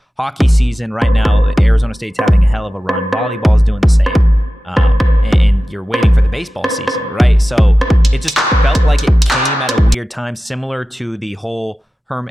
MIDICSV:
0, 0, Header, 1, 2, 480
1, 0, Start_track
1, 0, Tempo, 468750
1, 414, Time_signature, 4, 2, 24, 8
1, 10183, End_track
2, 0, Start_track
2, 0, Title_t, "Drums"
2, 414, Note_on_c, 9, 36, 110
2, 516, Note_off_c, 9, 36, 0
2, 1041, Note_on_c, 9, 36, 52
2, 1042, Note_on_c, 9, 37, 54
2, 1144, Note_off_c, 9, 36, 0
2, 1145, Note_off_c, 9, 37, 0
2, 1281, Note_on_c, 9, 36, 92
2, 1282, Note_on_c, 9, 37, 62
2, 1383, Note_off_c, 9, 36, 0
2, 1384, Note_off_c, 9, 37, 0
2, 1613, Note_on_c, 9, 36, 94
2, 1715, Note_off_c, 9, 36, 0
2, 2241, Note_on_c, 9, 37, 53
2, 2332, Note_on_c, 9, 36, 111
2, 2343, Note_off_c, 9, 37, 0
2, 2435, Note_off_c, 9, 36, 0
2, 2960, Note_on_c, 9, 37, 54
2, 3062, Note_off_c, 9, 37, 0
2, 3200, Note_on_c, 9, 37, 65
2, 3302, Note_off_c, 9, 37, 0
2, 3532, Note_on_c, 9, 36, 100
2, 3634, Note_off_c, 9, 36, 0
2, 3920, Note_on_c, 9, 36, 98
2, 4023, Note_off_c, 9, 36, 0
2, 4160, Note_on_c, 9, 37, 56
2, 4252, Note_on_c, 9, 36, 119
2, 4262, Note_off_c, 9, 37, 0
2, 4355, Note_off_c, 9, 36, 0
2, 4881, Note_on_c, 9, 36, 56
2, 4881, Note_on_c, 9, 37, 51
2, 4983, Note_off_c, 9, 36, 0
2, 4984, Note_off_c, 9, 37, 0
2, 5121, Note_on_c, 9, 36, 106
2, 5121, Note_on_c, 9, 37, 64
2, 5223, Note_off_c, 9, 36, 0
2, 5223, Note_off_c, 9, 37, 0
2, 5453, Note_on_c, 9, 36, 99
2, 5555, Note_off_c, 9, 36, 0
2, 6081, Note_on_c, 9, 37, 57
2, 6172, Note_on_c, 9, 36, 114
2, 6184, Note_off_c, 9, 37, 0
2, 6275, Note_off_c, 9, 36, 0
2, 6801, Note_on_c, 9, 37, 51
2, 6904, Note_off_c, 9, 37, 0
2, 7040, Note_on_c, 9, 37, 60
2, 7143, Note_off_c, 9, 37, 0
2, 7372, Note_on_c, 9, 36, 102
2, 7474, Note_off_c, 9, 36, 0
2, 7760, Note_on_c, 9, 36, 100
2, 7863, Note_off_c, 9, 36, 0
2, 8001, Note_on_c, 9, 37, 53
2, 8092, Note_on_c, 9, 36, 113
2, 8103, Note_off_c, 9, 37, 0
2, 8194, Note_off_c, 9, 36, 0
2, 8240, Note_on_c, 9, 42, 49
2, 8343, Note_off_c, 9, 42, 0
2, 8480, Note_on_c, 9, 42, 60
2, 8572, Note_on_c, 9, 39, 108
2, 8582, Note_off_c, 9, 42, 0
2, 8674, Note_off_c, 9, 39, 0
2, 8720, Note_on_c, 9, 36, 57
2, 8720, Note_on_c, 9, 37, 49
2, 8822, Note_off_c, 9, 36, 0
2, 8823, Note_off_c, 9, 37, 0
2, 8960, Note_on_c, 9, 36, 94
2, 8960, Note_on_c, 9, 37, 58
2, 8960, Note_on_c, 9, 42, 60
2, 9063, Note_off_c, 9, 36, 0
2, 9063, Note_off_c, 9, 37, 0
2, 9063, Note_off_c, 9, 42, 0
2, 9200, Note_on_c, 9, 42, 34
2, 9292, Note_on_c, 9, 36, 95
2, 9303, Note_off_c, 9, 42, 0
2, 9394, Note_off_c, 9, 36, 0
2, 9440, Note_on_c, 9, 42, 63
2, 9531, Note_on_c, 9, 39, 110
2, 9542, Note_off_c, 9, 42, 0
2, 9633, Note_off_c, 9, 39, 0
2, 9681, Note_on_c, 9, 42, 51
2, 9783, Note_off_c, 9, 42, 0
2, 9921, Note_on_c, 9, 37, 51
2, 9921, Note_on_c, 9, 42, 64
2, 10012, Note_on_c, 9, 36, 110
2, 10023, Note_off_c, 9, 37, 0
2, 10023, Note_off_c, 9, 42, 0
2, 10115, Note_off_c, 9, 36, 0
2, 10183, End_track
0, 0, End_of_file